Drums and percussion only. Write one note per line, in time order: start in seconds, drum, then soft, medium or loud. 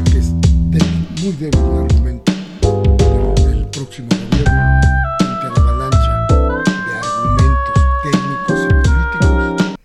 0.06 kick medium
0.06 closed hi-hat medium
0.43 kick medium
0.43 closed hi-hat medium
0.80 snare loud
0.80 closed hi-hat medium
1.17 open hi-hat medium
1.53 kick loud
1.53 closed hi-hat medium
1.90 kick medium
1.90 closed hi-hat medium
2.27 snare loud
2.27 closed hi-hat medium
2.63 closed hi-hat medium
2.85 kick medium
2.99 kick medium
2.99 snare soft
2.99 closed hi-hat medium
3.37 kick medium
3.37 closed hi-hat medium
3.73 closed hi-hat medium
4.11 snare medium
4.11 closed hi-hat medium
4.32 snare medium
4.46 kick loud
4.46 closed hi-hat medium
4.82 kick loud
4.82 closed hi-hat medium
5.19 snare loud
5.19 closed hi-hat medium
5.55 kick medium
5.55 closed hi-hat medium
5.92 kick medium
5.92 closed hi-hat medium
6.29 kick medium
6.29 closed hi-hat medium
6.66 snare loud
6.66 closed hi-hat medium
7.03 open hi-hat soft
7.39 kick loud
7.39 closed hi-hat medium
7.76 kick medium
7.76 closed hi-hat medium
8.13 snare loud
8.13 closed hi-hat medium
8.48 closed hi-hat medium
8.70 kick medium
8.84 kick medium
8.84 closed hi-hat medium
9.22 kick medium
9.22 closed hi-hat medium
9.58 snare loud
9.58 closed hi-hat medium